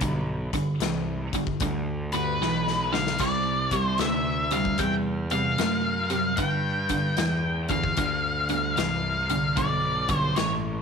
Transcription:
0.01 B1 G2 D3, kick, closed hi-hat
0.53 G2 D3, muted picked electric bass stroke, kick, closed hi-hat
0.80 C2 G2 E3, snare, closed hi-hat
1.33 G2 D3, muted picked electric bass stroke, kick, closed hi-hat
1.47 kick
1.60 D2 G2 D3, kick, closed hi-hat
2.12 G2 D3 B4, closed hi-hat
2.41 B1 G2 E3, snare
2.68 snare
2.92 G2 D3 F5, snare
3.07 snare
3.18 C2 C3 G3 D5, kick, closed hi-hat, splash
3.71 C3 G3, kick, closed hi-hat
3.80 C5
3.98 D2 C3 A3 E5, snare, closed hi-hat
4.51 C3 G3 F5, closed hi-hat
4.65 kick
4.78 E2 C3 G3 G5, kick, closed hi-hat
5.30 C3 G3 F5, closed hi-hat
5.58 F#2 C3 A3, snare, closed hi-hat
6.10 C3 G3, closed hi-hat
6.37 G2 D3 G5, kick, closed hi-hat
6.89 G2 D3, kick, closed hi-hat
7.17 E2 G2 E3, snare, closed hi-hat
7.68 G2 D3 F5, kick, closed hi-hat
7.84 kick
7.97 D2 G2 D3, kick, closed hi-hat
8.49 G2 D3, closed hi-hat
8.76 C2 G2 E3 F5, snare, closed hi-hat
9.29 G2 D3, closed hi-hat
9.57 B1 G2 D3 D5, kick, closed hi-hat
10.09 G2 D3, kick, closed hi-hat
10.17 C5
10.36 A1 G2 E3 C#5, snare, closed hi-hat

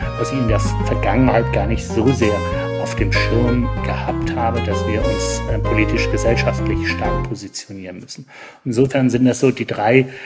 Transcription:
0.02 A#1 A#3 A#4 C#5 D#5 D#6
0.17 A#3 A#4 C#5
0.34 A#3 A#4 C#5
0.48 G#1 C#5 C#6
0.65 G#3 G#4 A#4 G#5 A#5
0.80 G#3 G#4 C5 G#5 C6
0.95 C4 C5 D#5
1.13 A#4 A#5
1.26 C2 A#3 A#4 C5 A#5
1.59 A#3 A#4 C5
1.74 F2
1.90 G3 G4 G5
2.07 F4 G#4
2.21 G3 G4 G#4 C5 G5
2.36 C4 C5 C6
2.52 A#1 C#4 A#4 C#5 C#6
2.83 A#3 A#4 A#5
2.99 G#1
3.14 D#3 D#4 G#4 C5 D#5
3.30 D#3 D#4 D#5
3.46 C4 G4 A#4 C5 C6
3.62 G#4 C5
3.77 C2 G3 G4 G5
4.07 E3 E4 E5
4.23 F2
4.39 C4 C5 C6
4.55 F4 G#4
4.71 G3 G4 G#4 C5 G5
4.86 C4 C5 C6
5.01 A#1 C#4 A#4 C#5 C#6
5.33 A#3 A#4 A#5
5.48 G#1
5.64 D#3 D#4 G#4 C5 D#5
5.80 D#3 D#4 D#5
5.96 C4 G4 A#4 C5 C6
6.12 G#4 C5
6.27 C2 G3 G4 G5
6.58 E3 E4 E5
6.73 F2
6.89 C4 C5 C6
7.04 F1 F3 C4 F4 G4 G#4 C5

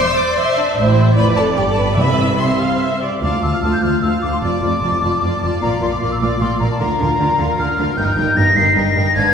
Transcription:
Already playing: C5
0.08 E5 E6
0.17 D5 D6
0.38 C5 E5 C6
0.57 D4 D5
0.76 A1 A2 E4 C5 E5
1.15 F1 F2 B4 D5 B5
1.37 A4 A5
1.56 G1 G2 G4 G5
1.67 A4 A5
1.78 B4 B5
1.97 C2 C3 B4 E5 B5
2.39 C5 E5 C6
2.61 F5
2.81 E5
3.02 D5
3.23 D2 F4 F5 A5 D6
3.43 D2 F4 F5 A5 E6
3.53 F6
3.62 D2 F4 F5 A5 F6
3.72 G6
3.82 D2 F4 F5 A5 F6
4.02 D2 F4 F5 A5 E6
4.22 D2 F4 F5 A5 D6
4.33 C6
4.41 F1 F2 F4 D5 A5 D6
4.62 F1 F2 F4 D5 A5
4.82 F1 F2 F4 D5 A5
5.02 F1 F2 F4 D5 A5
5.22 F1 F2 F4 D5 A5
5.41 F1 F2 F4 D5 A5
5.61 A#1 A#2 F4 D5 F5 A#5
5.81 A#1 A#2 F4 D5 F5 C6
5.92 D6
6.01 A#1 A#2 F4 D5 F5 D6
6.12 E6
6.20 A#1 A#2 F4 D5 F5 D6
6.40 A#1 A#2 F4 D5 F5 C6
6.60 A#1 A#2 F4 D5 F5 A#5
6.71 A5
6.79 D2 D3 F4 A#4 F5 A#5
6.98 D2 D3 F4 A#4 F5
7.18 D2 D3 F4 A#4 F5
7.38 D2 D3 F4 A#4 F5
7.57 D2 D3 F4 A#4 F5 F6
7.77 D2 D3 F4 A#4 F5
7.97 G1 G2 D#4 A#4 G5 G6
8.04 F6
8.11 G5 G6
8.17 G1 G2 D#4 A#4
8.35 G1 G2 D#4 A#4 G5 A#6
8.55 G1 G2 D#4 A#4 G5 C7
8.74 G1 G2 D#4 A#4 G5 A#6
8.94 G1 G2 D#4 A#4 G5
9.15 G#1 G#2 D4 B4 F5 G#6

